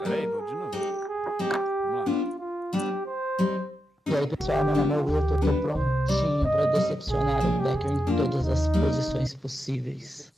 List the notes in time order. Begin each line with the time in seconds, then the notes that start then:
0.05 G3 A#3 D#4 A#4
0.39 G#4
0.72 G#3 C4 D#4 G4
1.08 G#4
1.39 G#3 C4 D#4 G4
2.06 G3 B3 D4 F4
2.39 F4
2.73 G3 B3 D4 G4
3.06 C5
3.39 G3 C4 D#4
4.06 G3 C4 D#4
4.40 G1 G4
4.74 G3 B3 D4
4.91 F4
5.08 D2 G4
5.41 G3 B3 D4 B4
5.69 D5
5.75 C2 C5
6.08 G3 C4 D#4 D5
6.42 G2 D#5
6.75 G3 C4 D#4
7.07 A#1 G#4
7.40 F3 A#3 D4
7.60 G4
7.74 F2 G#4
8.07 F3 A#3 D4 F4
8.40 D#2 D#4
8.74 G3 A#3 D#4
9.08 C2